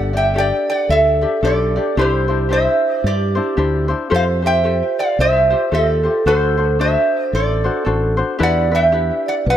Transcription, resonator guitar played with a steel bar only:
0.17 E5 G5
0.38 D5 G5
0.70 D5 F#5
0.90 A4 E5
1.45 A4 D5
1.99 G4 C5
2.53 C5 E5
2.96 D5
3.06 G4 D5
4.14 C5 F5
4.46 E5 G5
4.99 D5 F5
5.20 C5 E5
5.75 A4 D5
6.28 A4 C5
6.81 C5 E5
7.24 D5
7.35 A4 D5
8.43 D5 F#5
8.75 E5 G5
9.28 D5 F#5
9.50 B4 E5

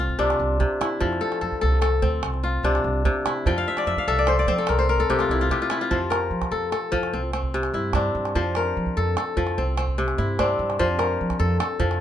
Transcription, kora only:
Already playing: C4 A4 D5
0.00 F4
0.19 C3 D4
0.60 C3
0.81 E4
1.00 F3
1.21 A4
1.41 A4
1.61 A4
1.82 A4
2.02 C4
2.43 F4
2.64 C3 D4
3.05 C3
3.26 E4
3.47 F3 G5
3.58 F5
3.68 E5
3.78 D5
3.87 E5
3.98 F5
4.08 A4 E5
4.19 D5
4.28 C5
4.39 D5
4.48 C4 C5
4.58 A4
4.69 A#4
4.79 C5
4.89 A#4
5.00 A4
5.10 C3 G4
5.20 F4
5.31 E4
5.41 F4
5.51 C3 G4
5.62 F4
5.71 E4
5.81 F4
5.91 F3 C5
6.10 A#4
6.52 A4
6.72 A4
6.92 F3
7.13 C4
7.33 C4
7.54 C3
7.74 E4
7.95 C4 D4
8.35 F3 C5
8.56 A#4
8.97 A4
9.18 A4
9.37 F3
9.58 C4
9.78 C4
9.98 C3
10.18 E4
10.39 C4 D4
10.79 F3 C5
10.99 A#4
11.39 A4
11.60 A4
11.80 F3

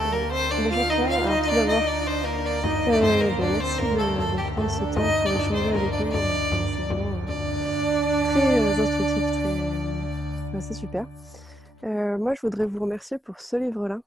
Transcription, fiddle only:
Already playing: A4
0.13 A#4
0.31 C5
0.51 D5
0.70 F5
0.90 D#5
1.09 F5
1.29 D#5
1.43 D#5
1.48 D5
1.69 D#5
1.87 D5
2.07 C5
2.25 A#4
2.46 D5
2.64 D#5
2.92 D5
3.02 C5
3.21 A#4
3.41 D5
3.60 C5
3.79 A#4
3.98 A4
4.17 A4
4.38 G4
4.58 A4
4.96 D#5
5.26 D5
5.54 C5
5.73 A#4
5.92 D5
6.11 D5
7.28 D5

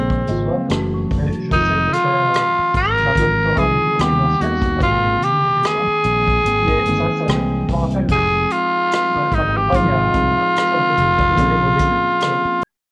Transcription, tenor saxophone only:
Already playing: C4
1.52 D#4
1.93 F4
2.76 A#4
3.59 G#4
4.00 G4
4.41 F#4
4.83 F4
5.24 G4
5.66 G#4
8.12 G#4
8.52 F4
9.35 D#4
9.57 G4
9.75 F4

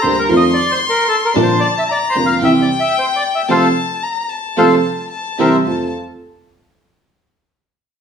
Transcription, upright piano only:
0.03 D2 D3 G3 A#3 G4
0.29 F2 D#3 F3 A3 C4 F4
1.35 A#1 A#2 D3 F3 A#3 F4
2.15 F1 F2 D3 F3 A#3 F4
2.42 C2 C3 E3 G3 E4
3.49 C3 F3 A3
4.57 C3 F3 A3
5.38 C3 E3 G3
5.66 F2 A3 C4 F4

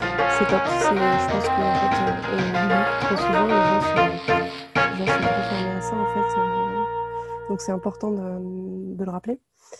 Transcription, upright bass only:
Already playing: A#1
0.65 C2
1.12 F2
1.91 A#1
2.39 A#1
3.18 C2
3.65 F2
3.97 F2
4.28 F2
4.75 A#1
5.07 A#1
5.23 A#1

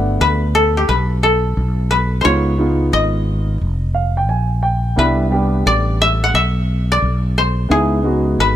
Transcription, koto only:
Already playing: G4
0.21 B4
0.55 A4
0.77 G4
0.89 B4
1.23 A4
1.91 B4
2.21 C5 C#5
2.93 D#5
4.99 B4
5.67 D5
6.02 E5
6.24 F#5
6.35 E5
6.92 D5
7.38 C5
7.71 G#4
8.40 B4

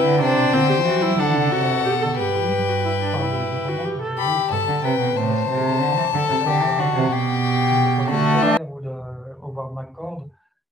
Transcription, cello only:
0.04 D3
0.20 C3
0.53 D3
0.85 E3
1.19 D3
1.52 C3
1.85 B2
2.19 G2
4.51 G2
4.68 D3
4.84 C3
5.00 B2
5.16 A2
5.49 C3
5.81 D3
5.98 E3
6.14 D3
6.30 C3
6.46 D3
6.63 E3
6.78 D3
6.95 C3
7.11 B2
8.09 D3
8.42 E3

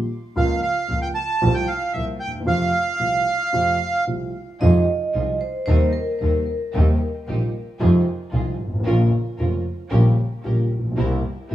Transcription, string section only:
4.61 D#4 F4 G#4
5.13 D#4 F4 G#4
5.68 C4 D#4 A#4
6.21 C4 D#4 A#4
6.74 C4 D#4 G4
7.28 C4 D#4 G4
7.80 D#4 F4 G#4
8.32 D#4 F4 G#4
8.85 C#4 F4 A#4
9.38 C#4 F4 A#4
9.91 C#4 G4 A#4
10.43 C#4 G4 A#4
10.97 C4 E4 A#4
11.50 C4 E4 A#4

